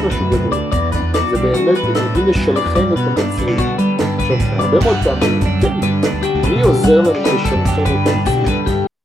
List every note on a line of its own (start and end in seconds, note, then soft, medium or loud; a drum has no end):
0.00 0.19 D2 medium
0.00 0.70 A2 medium
0.00 0.51 D3 medium
0.00 0.76 D4 medium
0.00 0.76 F#4 medium
0.00 0.10 A4 medium
0.00 0.12 B4 medium
0.10 0.52 B4 medium
0.10 1.77 B4 medium
0.10 kick medium
0.10 closed hi-hat medium
0.20 0.49 F#2 medium
0.32 0.52 C3 medium
0.32 kick loud
0.32 snare soft
0.32 closed hi-hat medium
0.51 0.61 D2 medium
0.51 0.73 D3 medium
0.51 0.70 D5 medium
0.51 closed hi-hat medium
0.72 1.01 E2 loud
0.72 1.95 E2 medium
0.72 0.92 D5 medium
0.72 kick loud
0.72 closed hi-hat medium
0.92 1.36 D4 medium
0.92 1.13 B4 medium
0.92 kick medium
0.92 snare soft
0.92 closed hi-hat medium
1.02 1.22 E2 medium
1.14 1.56 F#4 medium
1.14 1.55 D5 medium
1.14 snare loud
1.14 closed hi-hat medium
1.33 1.52 B1 medium
1.33 3.37 G3 medium
1.33 1.96 D4 soft
1.33 closed hi-hat medium
1.53 1.82 E3 medium
1.53 1.75 F#4 medium
1.53 closed hi-hat medium
1.57 2.16 F#4 medium
1.75 1.95 B4 medium
1.75 3.80 B4 medium
1.75 closed hi-hat medium
1.83 2.15 A2 medium
1.95 2.36 E2 medium
1.95 2.57 D4 medium
1.95 2.15 A4 medium
1.95 snare loud
1.95 closed hi-hat medium
2.15 2.34 D2 medium
2.15 2.80 F#4 medium
2.15 2.56 B4 medium
2.15 kick medium
2.15 closed hi-hat medium
2.35 2.77 E2 medium
2.35 2.55 G2 medium
2.35 kick loud
2.35 closed hi-hat medium
2.56 2.97 D4 medium
2.56 2.74 D5 medium
2.56 closed hi-hat medium
2.66 2.75 E2 medium
2.75 2.95 G2 loud
2.75 4.40 G2 medium
2.75 2.96 D5 medium
2.75 kick medium
2.75 closed hi-hat medium
2.96 3.15 B2 medium
2.96 3.38 B3 medium
2.96 3.16 B4 medium
2.96 closed hi-hat medium
3.16 3.47 G2 medium
3.16 3.58 D4 medium
3.16 3.58 D5 medium
3.16 snare loud
3.16 closed hi-hat medium
3.38 4.00 D3 medium
3.38 4.00 B3 soft
3.38 kick medium
3.38 closed hi-hat medium
3.47 3.67 B2 medium
3.58 4.20 D4 medium
3.58 3.78 F#4 medium
3.58 kick loud
3.58 closed hi-hat medium
3.78 3.88 G3 medium
3.78 4.79 G4 medium
3.78 3.98 B4 medium
3.78 closed hi-hat medium
3.98 4.28 G2 medium
3.98 4.79 D3 medium
3.98 4.20 B3 medium
3.98 4.18 A4 medium
3.98 snare loud
3.98 closed hi-hat medium
4.19 4.31 B3 medium
4.19 4.60 B4 medium
4.19 kick medium
4.19 closed hi-hat medium
4.30 4.39 B2 medium
4.30 4.81 D4 soft
4.40 4.79 G2 medium
4.40 4.58 A2 medium
4.40 kick loud
4.40 closed hi-hat medium
4.59 4.79 G2 medium
4.59 4.80 D5 medium
4.59 closed hi-hat medium
4.63 4.80 B3 medium
4.80 5.00 G2 medium
4.80 6.45 G2 medium
4.80 5.64 F#4 medium
4.80 5.01 F#5 medium
4.80 kick loud
4.80 crash loud
5.01 5.21 D5 medium
5.01 kick medium
5.01 closed hi-hat medium
5.11 5.21 D2 medium
5.21 5.41 G2 loud
5.21 5.83 D3 medium
5.21 5.42 B4 medium
5.21 snare loud
5.21 closed hi-hat medium
5.41 5.61 F#2 medium
5.41 5.83 A4 medium
5.41 kick medium
5.41 snare soft
5.41 closed hi-hat medium
5.46 6.04 D4 medium
5.61 6.24 G4 medium
5.61 kick loud
5.61 closed hi-hat medium
5.82 6.01 G2 medium
5.82 6.83 D3 medium
5.82 6.24 B4 medium
5.82 closed hi-hat medium
6.03 6.83 D4 medium
6.03 snare loud
6.03 closed hi-hat medium
6.13 6.22 D2 medium
6.23 6.44 F#4 medium
6.23 6.43 G4 medium
6.23 closed hi-hat medium
6.35 6.44 D2 medium
6.43 6.89 G2 medium
6.43 6.83 A4 medium
6.43 6.65 B4 medium
6.43 kick loud
6.43 closed hi-hat medium
6.55 6.74 B2 medium
6.63 6.85 G4 medium
6.63 kick medium
6.63 snare soft
6.63 closed hi-hat medium
6.83 7.05 G3 loud
6.83 7.67 F#4 medium
6.83 7.06 F#5 medium
6.83 kick loud
6.83 closed hi-hat loud
7.04 7.14 G2 medium
7.04 7.26 D5 medium
7.04 closed hi-hat medium
7.14 7.52 G3 loud
7.24 7.84 D3 medium
7.24 7.44 B4 medium
7.24 snare loud
7.24 closed hi-hat medium
7.45 8.06 D4 medium
7.45 7.85 A4 medium
7.45 kick medium
7.45 closed hi-hat medium
7.55 7.96 F#2 medium
7.65 8.27 G4 medium
7.65 kick loud
7.65 snare soft
7.65 closed hi-hat loud
7.85 8.85 D3 medium
7.85 8.26 B4 medium
7.85 kick medium
7.85 closed hi-hat medium
7.96 8.15 G2 medium
8.06 8.85 D4 medium
8.06 snare loud
8.06 closed hi-hat medium
8.15 8.25 G2 medium
8.26 8.46 B2 medium
8.26 8.47 F#4 medium
8.26 8.47 G4 medium
8.26 kick medium
8.26 snare soft
8.26 closed hi-hat medium
8.46 8.56 G2 medium
8.46 8.85 G2 medium
8.46 8.85 A4 medium
8.46 8.67 B4 medium
8.46 kick loud
8.46 closed hi-hat medium
8.66 8.86 G2 medium
8.66 8.87 G4 medium
8.66 kick medium
8.66 snare soft
8.66 closed hi-hat medium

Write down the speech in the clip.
משהו גדול. זה באמת, הם יודעים לשלחן את המציאות. עכשיו, כן. הרבה מאוד פעמים, כן, מי עוזר לנו לשלחן את המציאות?